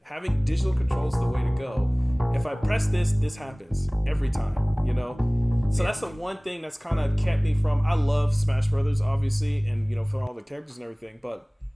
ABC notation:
X:1
M:4/4
L:1/16
Q:1/4=70
K:G#m
V:1 name="Fingered electric bass" clef=bass
z G,,, B,,,2 B,,, A,,, B,,, z B,,,2 A,,, z G,,,3 z | z F,,, G,,,2 F,,, G,,, G,,, z A,,,2 G,,, z4 z | G,,,16 |]